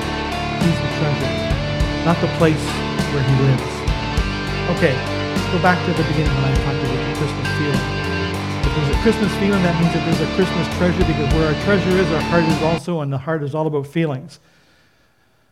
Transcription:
Already playing: A3 A4
0.01 D1 D2 A2 D3, crash
0.31 D2 A2 D3 F4 F5, crash
0.61 D1 D2 A2 D3 D4 D5, snare, crash
0.91 D2 A2 D3 D4 D5, crash
1.20 F1 D2 A2 D3 E4 E5, crash
1.36 snare
1.50 G1 D2 A2 D3 D4 D5, kick, crash
1.79 D1 D2 A2 D3, kick, crash
2.09 D1 D2 A2 D3, crash
2.39 D1 D2 A2 D3, crash
2.68 D2 A2 D3 A3 A4, crash
2.97 D1 D2 A2 D3, snare, crash
3.28 C2 D2 A2 D3, crash
3.58 D2 A2 D3, crash
3.74 snare
3.87 A1 D2 A2 D3 A3 A4, kick, crash
4.17 G1 G2 D3 G3 G4, kick, crash
4.47 G1 G2 D3 G3, crash
4.77 G1 G2 D3 G3, crash
5.06 G2 D3 G3 D4 D5, crash
5.36 G1 G2 D3 G3 A#3 A#4, snare, crash
5.66 G2 D3 G3 A#3 A#4, crash
5.95 A#1 G2 D3 G3 C4 C5, crash
6.12 snare
6.26 C2 G2 D3 G3 A#3 A#4, kick, crash
6.55 G1 G2 D3 G3, kick, crash
6.85 G1 G2 D3 G3, crash
7.14 G1 G2 D3 G3, crash
7.45 G2 D3 G3 G4, crash
7.74 G1 G2 D3 G3, snare, crash
8.04 F2 G2 D3 G3, crash
8.34 G2 D3 G3, crash
8.49 snare
8.63 C2 G2 D3 G3 A#3 A#4, kick, crash
8.93 D1 D2 A2 D3 A3 A4, kick, crash
9.23 D1 D2 A2 D3, crash
9.52 D1 D2 A2 D3, crash
9.82 D2 A2 D3 F4 F5, crash
10.12 D1 D2 A2 D3 D4 D5, snare, crash
10.41 D2 A2 D3 D4 D5, crash
10.71 F1 D2 A2 D3, crash
11.01 G1 D2 A2 D3 F4 F5, kick, crash
11.30 D1 D2 A2 D3 D4 D5, kick, crash
11.60 D1 D2 A2 D3, crash
11.89 D1 D2 A2 D3, crash
12.20 D2 A2 D3 A4 A5, crash
12.49 D1 D2 A2 D3 F4 F5, snare, crash

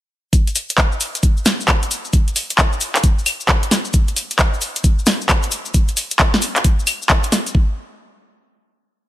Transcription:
0.33 kick, closed hi-hat, cabasa
0.47 closed hi-hat, cabasa
0.55 open hi-hat, cabasa
0.69 closed hi-hat, cabasa
0.78 kick, clap, cabasa
0.92 cabasa
1.01 open hi-hat, cabasa
1.15 closed hi-hat, cabasa
1.23 kick, closed hi-hat, cabasa
1.37 cabasa
1.46 snare, open hi-hat, cabasa
1.61 cabasa
1.68 kick, clap, cabasa, claves
1.83 closed hi-hat, cabasa
1.91 open hi-hat, cabasa
2.05 cabasa
2.13 kick, closed hi-hat, cabasa
2.28 closed hi-hat, cabasa
2.36 open hi-hat, cabasa
2.50 closed hi-hat, cabasa
2.58 kick, clap, cabasa
2.73 cabasa
2.81 open hi-hat, cabasa
2.96 clap, closed hi-hat, cabasa
3.04 kick, closed hi-hat, cabasa
3.19 cabasa
3.26 open hi-hat, cabasa, claves
3.40 cabasa
3.48 kick, clap, cabasa
3.63 closed hi-hat, cabasa
3.71 snare, open hi-hat, cabasa
3.85 cabasa
3.93 kick, closed hi-hat, cabasa
4.08 closed hi-hat, cabasa
4.16 open hi-hat, cabasa
4.31 closed hi-hat, cabasa
4.39 kick, clap, cabasa
4.54 cabasa
4.61 open hi-hat, cabasa
4.76 closed hi-hat, cabasa
4.84 kick, closed hi-hat, cabasa
4.99 cabasa
5.06 snare, open hi-hat, cabasa
5.21 cabasa
5.29 kick, clap, cabasa, claves
5.43 closed hi-hat, cabasa
5.51 open hi-hat, cabasa
5.65 cabasa
5.74 kick, closed hi-hat, cabasa
5.88 closed hi-hat, cabasa
5.97 open hi-hat, cabasa
6.11 closed hi-hat, cabasa
6.19 kick, clap, cabasa
6.34 snare, cabasa
6.42 open hi-hat, cabasa
6.56 clap, closed hi-hat, cabasa
6.64 kick, closed hi-hat, cabasa
6.79 cabasa
6.87 open hi-hat, cabasa, claves
7.02 cabasa
7.09 kick, clap, cabasa
7.23 closed hi-hat, cabasa
7.32 snare, open hi-hat, cabasa
7.46 closed hi-hat, cabasa
7.55 kick

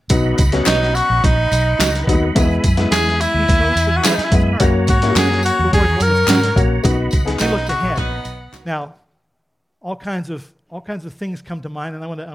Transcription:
0.09 B1 F#3 B3 D#4 D#5 F#5 B5, kick, closed hi-hat, tambourine
0.38 C#2, kick, closed hi-hat, tambourine
0.52 F#3 B3 C#4, snare, closed hi-hat
0.66 B1 D#4 F#4 B4 D#5, snare, clap, closed hi-hat, tambourine
0.83 snare
0.95 F#4, closed hi-hat, tambourine
1.10 A#1
1.24 A#1 D#4, kick, closed hi-hat, tambourine
1.52 B1, closed hi-hat, tambourine
1.79 C#2 D#4 F#4 B4 D#5, snare, clap, closed hi-hat, tambourine
1.95 snare, closed hi-hat
2.07 D#2 F#3 B3 D#4, kick, closed hi-hat, tambourine
2.35 E2 G#3 B3 E4 E5 G#5, kick, closed hi-hat, tambourine
2.64 F#2, kick, closed hi-hat, tambourine
2.77 G#3 B3 E4, snare, closed hi-hat
2.92 E2 E4 G#4 B4 E5, snare, clap, closed hi-hat, tambourine
3.07 snare
3.21 E4, closed hi-hat, tambourine
3.34 D#2
3.48 D#2, kick, closed hi-hat, tambourine
3.76 E2, closed hi-hat, tambourine
3.96 F#4
4.04 E4 G#4 B4 E5, snare, clap, closed hi-hat, tambourine
4.16 D#4, muted fingered electric bass stroke, snare, closed hi-hat
4.25 E4
4.32 F#2 G#3 B3 E4, kick, closed hi-hat, tambourine
4.60 F#2 A#3 C#4 F#4 C#5 F#5 A#5, kick, closed hi-hat, tambourine
4.87 G#2 F#4, kick, closed hi-hat, tambourine
5.02 A#3 C#4 E4, snare, closed hi-hat
5.10 F#4
5.16 F#2 C#4 F#4 G#4 A#4 F#5, snare, clap, closed hi-hat, tambourine
5.32 snare
5.43 F#4, closed hi-hat, tambourine
5.59 E2
5.73 E2 G#4, kick, closed hi-hat
6.00 F#2 A#4, closed hi-hat, tambourine
6.27 G#2 C#4 F#4 A#4 F#5, snare, clap, closed hi-hat, tambourine
6.43 snare, closed hi-hat
6.56 A#1 A#3 C#4 F#4, kick, closed hi-hat, tambourine
6.83 B1 B3 D#4 F#4 D#5 B5, kick, closed hi-hat, tambourine
7.11 C#2, kick, closed hi-hat, tambourine
7.25 B3 D#4 G#4, snare, closed hi-hat
7.39 B1 D#4 F#4 B4 F#5, snare, clap, closed hi-hat, tambourine
7.56 snare
7.66 F#4, closed hi-hat, tambourine
7.83 A#1
7.96 A#1 F#3 B3 D#4 B4, kick, closed hi-hat, tambourine
8.25 B1, closed hi-hat, tambourine
8.53 C#2 D#4 F#4 B4 F#5, snare, clap, closed hi-hat, tambourine
8.68 closed hi-hat
8.80 A#1 B3 D#4 F#4, snare, closed hi-hat, tambourine
8.96 snare

